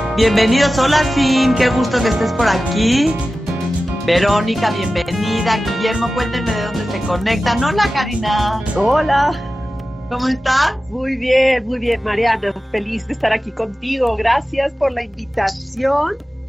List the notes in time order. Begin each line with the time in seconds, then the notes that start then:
Already playing: A#1 A#2 D#3 G#3 C#4 D#4 F4
0.20 G#1 C#3, kick, snare, ride bell, shekere
0.25 F4
0.36 snare, shekere
0.47 F3 G#3 C#4 F4, ride bell, shekere
0.52 G#2 C#4
0.62 A#1, shekere
0.74 D#3, open hi-hat, high conga, low conga, shekere
0.80 C#3 F4
0.89 G#1 C#3 C#4 F4, high conga, shekere
0.95 F4
1.03 C#3, kick, ride bell, shekere
1.17 D#3, snare, high conga
1.29 G#3 C#4 F4, muted fingered electric bass stroke, ride bell, high conga
1.34 A#2 D#4
1.43 A#1 F3, ride bell, shekere
1.56 ride bell, high conga, shekere
1.70 G3 C#4 F4, kick, snare
1.84 A#2 C#4, ride bell
1.89 G#2
1.98 A#2 G#3, kick, snare, ride bell, high conga, shekere
2.03 D#4
2.11 F2 D#3 G#3 C#4 F4, kick, ride bell, low conga, shekere
2.39 A#1 C#3, snare, ride bell, shekere
2.43 F4
2.52 snare, high conga, shekere
2.66 F3 G#3 C#4 F4, ride bell, shekere
2.79 G2, kick, shekere
2.92 D#3, ride bell, high conga, low conga, shekere
3.06 A#1 C#4 F4, high conga, shekere
3.18 C#3, kick, snare, ride bell, shekere
3.35 D#3, high conga
3.46 F2 G#3 C#4 F4, ride bell, high conga
3.60 F3, snare, ride bell, shekere
3.74 ride bell, high conga, shekere
3.88 G3 C#4 F4, kick
4.00 A#2, ride bell
4.15 muted clean electric guitar stroke, kick, snare, high conga, shekere
4.27 A#2 F3 G#3 C#4 D#4 F4, kick, crash, low conga, shekere
4.42 closed hi-hat
4.55 G#2 D#3 F4, snare, closed hi-hat, high conga, shekere
4.68 C#4 F4, snare, closed hi-hat
4.83 G#2 C#3, closed hi-hat, high conga, low conga, shekere
4.97 kick
5.10 G#2 F3 G#4, open hi-hat, shekere
5.25 C#4 F4
5.38 F3, closed hi-hat, high conga, shekere
5.51 G3, snare, closed hi-hat, high conga
5.65 G#3 C#4 F4 A#4, kick, snare, closed hi-hat, high conga, shekere
5.79 G#3
5.92 A#2, closed hi-hat, shekere
6.06 G#3 C#4 F4, closed hi-hat, high conga
6.19 A#2 A#4, kick, closed hi-hat, high conga, shekere
6.33 F3
6.46 A#2 F3 G#3 C#4 F4, kick, closed hi-hat, low conga, shekere
6.61 closed hi-hat
6.74 G#2 D#3, snare, closed hi-hat, high conga, shekere
6.88 C#4 F4, snare, closed hi-hat
7.01 G#2 C#3, closed hi-hat, high conga, low conga, shekere
7.15 kick, closed hi-hat
7.29 G#2 F3, open hi-hat, shekere
7.43 C#4 F4, closed hi-hat
7.57 F3, closed hi-hat, shekere
7.71 G3, closed hi-hat, high conga
7.83 G#3 C#4 F4, kick, snare, closed hi-hat, high conga, shekere
7.99 G#3
8.11 A#2, closed hi-hat, shekere
8.26 G#3 C#4 F4, closed hi-hat, high conga
8.39 A#2, kick, closed hi-hat, shekere
8.53 closed hi-hat
8.60 G#3
8.65 A#1 A#2, kick, crash, low conga, shekere
8.72 C#4
8.81 F4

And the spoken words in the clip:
Bienvenidos, hola Sin, qué gusto que estés por aquí. Verónica, bienvenida. Guillermo, cuéntenme de dónde se conectan. Hola, Karina. Hola. ¿Cómo estás? Muy bien, muy bien, Mariana. Feliz de estar aquí contigo. Gracias por la invitación.